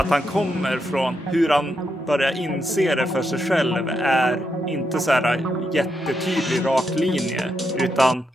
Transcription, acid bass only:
0.04 0.13 F#3 loud
0.24 0.28 A3 medium
0.35 0.44 E3 medium
0.45 0.51 F#3 medium
0.55 0.64 F#3 loud
0.65 0.75 G3 medium
0.86 0.95 F#3 medium
0.96 1.18 F#3 medium
1.16 1.20 F#4 medium
1.26 1.36 F#3 loud
1.47 1.51 A3 medium
1.57 1.67 E3 medium
1.67 1.74 F#3 medium
1.77 1.87 F#3 loud
1.88 1.97 G3 medium
2.08 2.18 F#3 medium
2.18 2.40 F#3 medium
2.39 2.42 F#4 medium
2.49 2.58 F#3 loud
2.69 2.73 A3 medium
2.79 2.89 E3 medium
2.90 2.96 F#3 medium
3.00 3.09 F#3 loud
3.10 3.20 G3 medium
3.30 3.40 F#3 medium
3.41 3.63 F#3 medium
3.61 3.65 F#4 medium
3.71 3.81 F#3 loud
3.92 3.96 A3 medium
4.02 4.11 E3 medium
4.12 4.18 F#3 medium
4.22 4.32 F#3 loud
4.33 4.42 G3 medium
4.53 4.62 F#3 medium
4.63 4.85 F#3 medium
4.84 4.87 F#4 medium
4.94 5.03 F#3 loud
5.14 5.18 A3 medium
5.24 5.34 E3 medium
5.35 5.41 F#3 medium
5.45 5.54 F#3 loud
5.55 5.65 G3 medium
5.75 5.85 F#3 medium
5.86 5.89 F#3 medium
6.06 6.10 G4 loud
6.16 6.26 G4 medium
6.37 6.40 G3 loud
6.47 6.56 E3 medium
6.57 6.67 F#3 loud
6.77 6.81 A3 medium
6.88 6.97 E3 medium
6.98 7.04 F#3 medium
7.08 7.18 F#3 loud
7.18 7.28 G3 medium
7.39 7.48 F#3 medium
7.49 7.71 F#3 medium
7.69 7.73 F#4 medium
7.79 7.89 F#3 loud
8.00 8.04 A3 medium
8.10 8.14 E3 medium

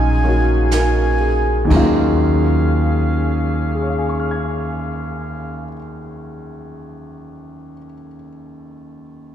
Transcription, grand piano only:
0.00 1.66 D#3 medium
0.00 1.72 F3 medium
0.00 0.70 F#3 medium
0.00 1.72 C#4 medium
0.00 0.24 D#4 medium
0.00 1.71 F4 medium
0.24 1.70 A#3 soft
0.24 1.71 D#4 soft
0.24 1.00 C#5 soft
0.28 1.72 F#4 soft
0.73 1.67 A#4 soft
1.20 1.67 G#4 soft
1.65 5.64 D#2 medium
1.65 5.67 D#3 soft
1.69 5.69 F#3 medium
1.69 5.72 G#3 soft
1.74 5.74 C#4 soft
1.74 5.76 F4 medium
3.75 7.71 G#4 soft
3.82 7.78 C#5 soft
3.90 7.86 F5 soft
3.98 7.94 G#5 soft
4.09 8.05 C#6 soft
4.20 8.15 F6 soft
4.31 8.27 G#6 soft

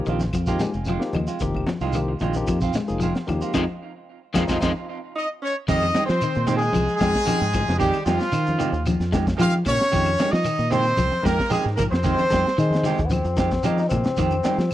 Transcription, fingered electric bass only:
0.07 0.29 A#1 loud
0.34 0.56 F2 medium
0.75 0.97 F1 medium
1.15 1.26 D#2 medium
1.41 1.63 F1 loud
1.81 2.14 C2 medium
2.21 2.44 A#1 medium
2.48 2.70 F2 medium
2.90 3.12 F1 medium
3.29 3.40 D#2 medium
3.55 3.65 F2 medium
4.36 4.46 F2 loud
4.49 4.58 F2 loud
4.63 4.72 F2 medium
5.69 5.91 F2 loud
6.09 6.20 F3 medium
6.36 6.69 A#2 medium
6.76 6.87 C2 medium
7.01 7.13 F2 loud
7.28 muted fingered electric bass stroke soft
7.41 7.64 G#2 medium
7.68 7.90 F2 loud
8.06 8.18 F2 medium
8.33 8.67 D#3 medium
8.72 8.95 D#2 medium
9.00 9.33 F2 medium
9.39 9.62 F3 loud
9.66 9.78 A#2 loud
9.93 10.15 F2 loud
10.33 10.44 F3 loud
10.59 10.92 A#2 medium
10.98 11.10 C2 loud
11.26 11.37 F2 medium
11.52 muted fingered electric bass stroke soft
11.65 11.88 G#2 medium
11.92 12.14 F2 medium
12.33 12.44 F2 medium
12.58 12.92 D#3 medium
12.99 13.21 D#2 medium
13.25 13.58 F2 medium
13.65 13.87 F3 loud
13.92 14.03 A#2 medium
14.18 14.40 F2 medium
14.58 14.69 F3 medium

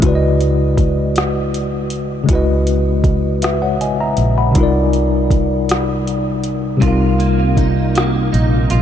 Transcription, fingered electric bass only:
0.03 2.25 C#2 medium
2.29 3.80 C#2 medium
3.80 4.14 B1 medium
4.18 4.52 A#1 medium
4.56 6.78 C2 medium
6.82 8.29 C2 medium
8.34 8.67 A#1 medium
8.72 8.82 A#1 medium

